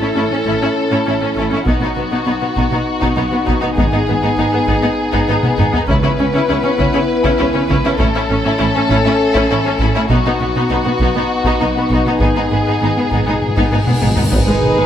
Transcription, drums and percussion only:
1.66 taiko medium
2.56 taiko medium
3.02 taiko medium
3.48 taiko medium
3.77 taiko medium
4.68 taiko medium
5.13 taiko medium
5.43 taiko mid medium
5.59 taiko low-mid medium
5.74 taiko low medium
5.89 taiko medium
6.79 taiko medium
7.24 taiko medium
7.70 taiko medium
8.00 taiko medium
8.90 taiko medium
9.35 taiko medium
9.79 taiko medium
10.09 taiko medium
11.00 taiko medium
11.44 taiko medium
11.90 taiko medium
12.20 taiko medium
13.11 taiko medium
13.57 taiko medium
13.87 taiko mid medium
14.02 taiko mid medium
14.17 taiko low medium
14.32 taiko medium
14.62 taiko mid medium

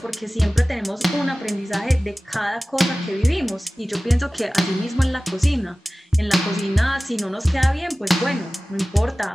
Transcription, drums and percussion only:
0.13 closed hi-hat medium
0.39 kick medium
0.39 snare soft
0.39 closed hi-hat soft
0.57 kick loud
0.57 closed hi-hat medium
0.85 closed hi-hat medium
1.01 finger snap medium
1.01 snare loud
1.01 closed hi-hat medium
1.48 closed hi-hat medium
1.73 snare soft
1.73 closed hi-hat soft
1.90 kick medium
1.90 closed hi-hat medium
2.17 closed hi-hat soft
2.33 closed hi-hat medium
2.61 closed hi-hat soft
2.78 finger snap medium
2.78 snare loud
2.78 closed hi-hat medium
3.23 kick loud
3.23 closed hi-hat medium
3.48 closed hi-hat soft
3.67 closed hi-hat medium
3.93 snare soft
3.93 closed hi-hat soft
4.11 kick loud
4.11 closed hi-hat medium
4.38 closed hi-hat medium
4.55 finger snap medium
4.55 snare loud
4.55 closed hi-hat medium
4.99 kick medium
4.99 closed hi-hat medium
5.26 snare soft
5.26 closed hi-hat soft
5.43 kick loud
5.43 closed hi-hat medium
5.86 closed hi-hat medium
6.13 kick medium
6.13 closed hi-hat soft
6.31 finger snap medium
6.31 snare loud
6.31 closed hi-hat medium
6.59 closed hi-hat soft
6.76 kick loud
6.76 closed hi-hat medium
7.00 closed hi-hat soft
7.19 closed hi-hat medium
7.45 kick medium
7.45 snare soft
7.45 closed hi-hat soft
7.63 kick loud
7.63 closed hi-hat medium
7.90 closed hi-hat medium
8.07 finger snap medium
8.07 snare loud
8.07 closed hi-hat medium
8.54 closed hi-hat medium
8.79 snare soft
8.79 closed hi-hat soft
8.96 kick loud
8.96 closed hi-hat medium
9.23 closed hi-hat soft

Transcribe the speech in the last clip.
porque siempre tenemos un aprendizaje de cada cosa que vivimos. Y yo pienso que así mismo en la cocina, en la cocina, si no nos queda bien, pues bueno, no importa,